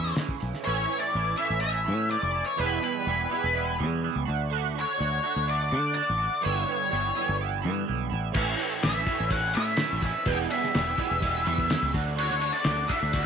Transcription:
Already playing: fingered electric bass E2, clean electric guitar C#3 E3 A3 C#4 E4, lead electric guitar E5
0.05 tambourine
0.16 clean electric guitar C#3 E3 A3 C#4 E4, snare, closed hi-hat, tambourine
0.29 kick, tambourine
0.40 fingered electric bass B1, closed hi-hat, tambourine
0.52 snare, tambourine
0.64 fingered electric bass A1, clean electric guitar A2 E3 A3 C#4 E4, lead electric guitar C#5
0.89 clean electric guitar A3 C#4 E4
1.00 lead electric guitar D5
1.13 fingered electric bass A1, clean electric guitar E3 A3 C#4 E4
1.37 clean electric guitar A2 E3 A3 C#4 E4, lead electric guitar E5
1.50 fingered electric bass A1
1.61 clean electric guitar E3 A3 C#4 E4, lead electric guitar E5
1.85 clean electric guitar A2 E3 A3 C#4 E4, fingered electric bass A2
2.09 clean electric guitar E3 A3 C#4 E4, lead electric guitar D5
2.23 fingered electric bass F1
2.32 clean electric guitar A3 C#4 E4
2.46 lead electric guitar C#5
2.56 fingered electric bass E1, clean electric guitar E2 B2 E3 G3 B3 E4, lead electric guitar B4
2.81 clean electric guitar E3 G3 B3 E4, lead electric guitar B4
3.05 fingered electric bass E1, clean electric guitar E3 G3 B3 E4
3.29 clean electric guitar E2 B2 E3 G3 B3 E4
3.44 fingered electric bass E1
3.54 clean electric guitar E3 G3 B3 E4
3.78 fingered electric bass E2, clean electric guitar E2 B2 E3 G3 B3 E4
4.01 clean electric guitar E3 G3 B3 E4
4.16 fingered electric bass C#2
4.25 fingered electric bass D2, clean electric guitar D3 A3 D4 F#4
4.50 clean electric guitar D3 A3 D4 F#4
4.75 clean electric guitar A3 D4 F#4
4.80 lead electric guitar C#5
4.98 fingered electric bass D2, clean electric guitar D3 A3 D4 F#4
5.23 clean electric guitar D3 A3 D4 F#4
5.36 fingered electric bass D2
5.46 clean electric guitar D3 A3 D4 F#4, lead electric guitar D5
5.71 fingered electric bass D3, clean electric guitar D3 A3 D4 F#4
5.94 clean electric guitar D3 A3 D4 F#4, lead electric guitar D5
6.10 fingered electric bass A1
6.18 clean electric guitar A3 D4 F#4
6.41 clean electric guitar G2 D3 E3 G3 B3 E4, lead electric guitar C#5
6.46 fingered electric bass G1
6.66 clean electric guitar E3 G3 B3 E4
6.89 fingered electric bass G1, clean electric guitar E3 G3 B3 E4
7.15 clean electric guitar G2 D3 E3 G3 B3 E4
7.29 fingered electric bass G1
7.39 clean electric guitar E3 G3 B3 E4
7.62 clean electric guitar G2 D3 E3 G3 B3 E4, fingered electric bass G2
7.86 fingered electric bass B1, clean electric guitar E3 G3 B3 E4
8.10 fingered electric bass A1, clean electric guitar E3 G3 B3 E4
8.32 fingered electric bass A1, clean electric guitar A2 E3 A3 C#4 E4, kick, tambourine, crash
8.47 tambourine
8.57 clean electric guitar A3 C#4 E4, ride, tambourine
8.70 tambourine
8.82 fingered electric bass A1, clean electric guitar E3 A3 C#4 E4, lead electric guitar E5, snare, ride, tambourine
8.95 tambourine
9.06 clean electric guitar A2 E3 A3 C#4 E4, kick, ride, tambourine
9.18 fingered electric bass A1, tambourine
9.30 clean electric guitar E3 A3 C#4 E4, lead electric guitar F#5, kick, ride
9.54 fingered electric bass A2, clean electric guitar A2 E3 A3 C#4 E4, lead electric guitar E5, ride, tambourine
9.67 tambourine
9.77 clean electric guitar E3 A3 C#4, snare, ride, tambourine
9.81 clean electric guitar E4
9.91 fingered electric bass A1, tambourine
10.01 clean electric guitar A3 C#4 E4, lead electric guitar E5, kick, ride, tambourine
10.25 fingered electric bass E1, clean electric guitar E2 B2 E3 G3 B3 E4, lead electric guitar G5, kick, ride, tambourine
10.38 tambourine
10.49 clean electric guitar E3 G3 B3 E4, lead electric guitar E5, ride, tambourine
10.64 snare
10.73 fingered electric bass E1, clean electric guitar E3 G3 B3 E4, snare, ride, tambourine
10.96 clean electric guitar E2 B2 E3 G3 B3 E4, kick, ride, tambourine
11.11 fingered electric bass E1, tambourine
11.20 clean electric guitar E3 G3 B3 E4, kick, ride
11.43 clean electric guitar E2 B2 E3 G3 B3 E4, fingered electric bass E2, ride
11.48 tambourine
11.58 kick
11.68 clean electric guitar E3 G3 B3 E4, snare, ride, tambourine
11.82 fingered electric bass C#2, tambourine
11.93 fingered electric bass D2, clean electric guitar D3 A3 D4 F#4, kick, ride, tambourine
12.16 clean electric guitar D3 A3 D4 F#4, lead electric guitar C#5, ride, tambourine
12.31 snare, tambourine
12.40 clean electric guitar A3 D4 F#4, ride, tambourine
12.54 lead electric guitar D5, tambourine
12.64 fingered electric bass D2, clean electric guitar D3 A3 D4 F#4, snare, ride
12.68 tambourine
12.88 clean electric guitar D3 A3 D4 F#4, lead electric guitar E5, kick, ride
12.92 tambourine
13.03 fingered electric bass D2, tambourine
13.12 clean electric guitar D3 A3 D4 F#4, kick, ride

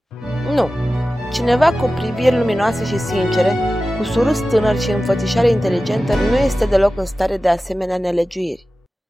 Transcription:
0.11 harp B2 F#4 A4
0.17 harp B4, violin section D5
0.21 double bass section B1, cello section B2, viola section A3 F#4, french horn section D4, violin section A4 A5, clarinet B4, flute D5, trumpet section D5
0.45 viola section B3 A4, violin section B4 B5
0.70 double bass section B1, cello section B2, viola section A3 F#4, violin section A4 A5, clarinet D5
0.93 viola section B3 A4, french horn section F#4, violin section B4 F#5 B5, flute F#5, trumpet section F#5
1.16 double bass section B1, cello section B2, viola section A3 F#4, french horn section A4, violin section A4 A5, clarinet D5, flute A5, trumpet section A5
1.41 viola section B3 A4, french horn section E4, violin section B4 E5 B5, flute E5, trumpet section E5
1.48 harp E2
1.53 harp E4, french horn section F#4, violin section F#5, flute F#5, trumpet section F#5
1.57 harp G#4
1.61 french horn section G#4, harp B4
1.66 double bass section E1, cello section E2, viola section G#3 E4, violin section G#4 G#5, flute G#5, trumpet section G#5
1.77 french horn section F#4, flute F#5, violin section F#5, trumpet section F#5
1.90 viola section B3 G#4, violin section B4 B5
2.13 double bass section E1, cello section E2, viola section G#3 E4, french horn section E4, violin section G#4 E5 G#5, clarinet C#5, flute E5, trumpet section E5
2.38 viola section B3 G#4, violin section B4 B5
2.62 double bass section E1, cello section E2, viola section G#3 E4, violin section G#4 G#5, clarinet B4
2.86 viola section B3 G#4, violin section B4 B5
2.92 harp A2
2.96 harp E4
3.01 harp A4
3.05 french horn section F#4, harp C#6
3.09 double bass section A1, cello section A2, viola section A3 E4, violin section C#5 F#5 A5, flute F#5, trumpet section F#5
3.34 viola section C#4, violin section A4 C#6
3.58 double bass section A1, cello section A2, viola section A3 E4, clarinet A4, violin section C#5 A5
3.81 viola section C#4, french horn section E4, violin section A4 E5 C#6, flute E5, trumpet section E5
4.07 double bass section A1, cello section A2, viola section A3 E4, french horn section C#4, violin section C#5 A5, flute C#5, trumpet section C#5
4.33 viola section C#4, violin section A4 C#6
4.39 harp B2
4.43 harp D4
4.48 harp F#4
4.52 harp D5
4.57 double bass section B1, timpani B2, cello section B2, french horn section B3, viola section C#4 D4, violin section B4 D5 F#5, trumpet section B4, flute B4, clarinet D5
4.66 timpani B2
4.74 timpani B2
4.82 timpani B2, viola section B3 C#4, violin section C#5 D5
4.90 timpani B2
4.98 timpani B2
5.05 double bass section B1, timpani B2, violin section D5 F#5
5.09 timpani B2, cello section D3, viola section C#4 D4
5.28 timpani B2
5.35 timpani B2, cello section E3, viola section B3 C#4, violin section C#5 D5
5.44 timpani B2
5.52 timpani B2
5.60 double bass section B1, timpani B2, cello section D3, viola section C#4 D4, violin section D5 F#5
5.69 timpani B2
5.77 timpani B2
5.85 timpani B2, cello section C#3, viola section B3 C#4, violin section C#5 D5
5.93 timpani B2
6.01 timpani B2
6.07 harp B2 B3 D4
6.12 double bass section B1, timpani B2, cello section B2, french horn section B3, viola section C#4 D4, clarinet D4, harp F#4 C#5, violin section B4 F#5, trumpet section B4, flute B5, concert bass drum, crash
6.17 harp F#5

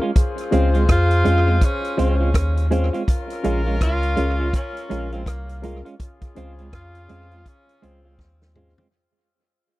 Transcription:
0.02 clean electric guitar G#3 C#4 F4
0.15 horn section F4 G#4 C5, kick, closed hi-hat
0.38 closed hi-hat
0.51 sub bass C#2, clean electric guitar G#3 C4 F4, reed electric piano C#4 F4 G#4 C5, closed hi-hat
0.74 clean electric guitar G#3 C4 F4, closed hi-hat
0.89 sub bass F2, tenor saxophone F4, kick, cross-stick, closed hi-hat
1.11 closed hi-hat
1.24 sub bass F2, clean electric guitar G#3 C4 F4, reed electric piano C#4 F4 G#4 C5, closed hi-hat
1.47 clean electric guitar G#3 C4 F4
1.61 tenor saxophone C#4, kick, closed hi-hat
1.85 closed hi-hat
1.97 sub bass C#2, clean electric guitar G#3 C4 F4, reed electric piano C#4 F4 G#4 C5, tenor saxophone C#4, closed hi-hat
2.20 clean electric guitar G#3 C4 F4
2.34 sub bass D#2, kick, cross-stick, closed hi-hat
2.57 closed hi-hat
2.70 clean electric guitar G#3 C4 F4, reed electric piano C#4 F4 G#4 C5, closed hi-hat
2.93 clean electric guitar G#3 C4 F4, reed electric piano G#4 C5, closed hi-hat
3.07 horn section C#4 F4 A#4, kick, closed hi-hat
3.30 closed hi-hat
3.43 sub bass A#1, clean electric guitar G#3 C#4 F4, reed electric piano C#4 F4 G#4 A#4, closed hi-hat
3.67 clean electric guitar G#3 C#4 F4
3.81 sub bass C#2, tenor saxophone F4, kick, cross-stick, closed hi-hat
4.03 closed hi-hat
4.16 sub bass C#2, clean electric guitar G#3 C#4 F4, reed electric piano C#4 F4 G#4 A#4, closed hi-hat
4.39 clean electric guitar G#3 C#4 F4
4.53 tenor saxophone C#4, kick, closed hi-hat
4.77 closed hi-hat
4.89 sub bass A#1, clean electric guitar G#3 C#4 F4, reed electric piano C#4 F4 G#4 A#4, closed hi-hat
5.12 clean electric guitar G#3 C#4 F4, tenor saxophone C4, closed hi-hat
5.26 sub bass C2, tenor saxophone A#3, kick, cross-stick, closed hi-hat
5.49 closed hi-hat
5.62 clean electric guitar G#3 C#4 F4, reed electric piano C#4 F4 G#4 A#4, closed hi-hat
5.85 clean electric guitar G#3 C#4 F4, closed hi-hat
6.00 horn section C#3 F4 G#4, kick, closed hi-hat
6.21 kick, closed hi-hat
6.35 sub bass C#2, clean electric guitar G#3 C4 F4, reed electric piano C#4 F4 G#4 C5, closed hi-hat
6.59 clean electric guitar G#3 C4 F4, closed hi-hat
6.73 sub bass F2, tenor saxophone F4, kick, cross-stick, closed hi-hat
6.95 closed hi-hat
7.08 sub bass F2, clean electric guitar G#3 C4 F4, reed electric piano C#4 F4 G#4 C5, closed hi-hat
7.31 clean electric guitar G#3 C4 F4, closed hi-hat
7.46 tenor saxophone C#4, kick, closed hi-hat
7.69 closed hi-hat
7.81 sub bass C#2, clean electric guitar G#3 C4 F4, reed electric piano C#4 F4 G#4 C5, closed hi-hat
7.86 tenor saxophone C4
8.05 clean electric guitar G#3 C4 F4
8.19 sub bass D#2, kick, snare
8.42 snare
8.55 clean electric guitar G#3 C4 F4, reed electric piano C#4 F4 G#4 C5, mid tom
8.78 clean electric guitar G#3 C4 F4, reed electric piano G#4 C5, floor tom

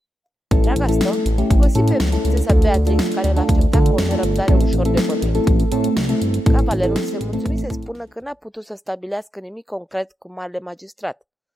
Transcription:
0.51 analog synth bass A1, fm electric piano A3 C#4 E4 A4, kick, closed hi-hat
0.64 closed hi-hat
0.76 analog synth bass A1, closed hi-hat
0.88 fm electric piano A3 C#4 E4 A4, closed hi-hat
1.01 snare, closed hi-hat
1.13 closed hi-hat
1.26 analog synth bass A1, closed hi-hat
1.38 fm electric piano A3 C#4 E4 G4, closed hi-hat
1.50 analog synth bass A1, kick, closed hi-hat
1.63 closed hi-hat
1.75 analog synth bass A2, fm electric piano A3 C#4 E4 A4, closed hi-hat
1.88 closed hi-hat
2.00 analog synth bass C#2, snare, closed hi-hat
2.12 fm electric piano A3 C#4 E4 A4, closed hi-hat
2.25 analog synth bass C#2, closed hi-hat
2.37 closed hi-hat
2.50 analog synth bass D2, fm electric piano A3 D4 F4 A4, kick, closed hi-hat
2.62 closed hi-hat
2.74 analog synth bass D2, closed hi-hat
2.87 fm electric piano A3 D4 F4 A4, closed hi-hat
2.99 snare, closed hi-hat
3.12 closed hi-hat
3.24 analog synth bass D2, closed hi-hat
3.36 fm electric piano A3 D4 F4 A4, closed hi-hat
3.49 analog synth bass D2, kick, closed hi-hat
3.61 closed hi-hat
3.73 analog synth bass D3, fm electric piano A3 D4 F4 A4, kick, closed hi-hat
3.86 closed hi-hat
3.98 analog synth bass F2, snare, closed hi-hat
4.11 fm electric piano A3 D4 F4 A4, closed hi-hat
4.23 analog synth bass G1, closed hi-hat
4.36 closed hi-hat
4.48 analog synth bass A1, fm electric piano A3 C4 E4 A4, kick, closed hi-hat
4.61 closed hi-hat
4.73 analog synth bass A1, closed hi-hat
4.85 fm electric piano A3 C4 E4 A4, closed hi-hat
4.97 snare, closed hi-hat
5.10 closed hi-hat
5.22 analog synth bass A1, closed hi-hat
5.35 fm electric piano A3 C4 E4 A4, closed hi-hat
5.47 analog synth bass A1, kick, closed hi-hat
5.60 closed hi-hat
5.72 analog synth bass A2, fm electric piano A3 C4 E4 A4, closed hi-hat
5.84 closed hi-hat
5.97 analog synth bass C2, snare, closed hi-hat
6.09 fm electric piano A3 C4 E4 A4, closed hi-hat
6.22 analog synth bass G1, closed hi-hat
6.34 closed hi-hat
6.46 analog synth bass A1, fm electric piano A3 C4 E4 A4, kick, closed hi-hat
6.59 closed hi-hat
6.71 analog synth bass A1, closed hi-hat
6.83 fm electric piano A3 C4 E4 A4, closed hi-hat
6.96 snare, closed hi-hat
7.08 closed hi-hat
7.21 analog synth bass A1, closed hi-hat
7.33 fm electric piano A3 C4 E4 A4, closed hi-hat
7.46 analog synth bass A1, kick, closed hi-hat
7.58 closed hi-hat
7.70 analog synth bass A2, fm electric piano A3 C4 E4 A4, kick, closed hi-hat
7.83 closed hi-hat
7.95 analog synth bass C2, snare, closed hi-hat
8.07 fm electric piano A3 C4 E4 A4, closed hi-hat
8.20 analog synth bass G1, kick, closed hi-hat
8.32 closed hi-hat

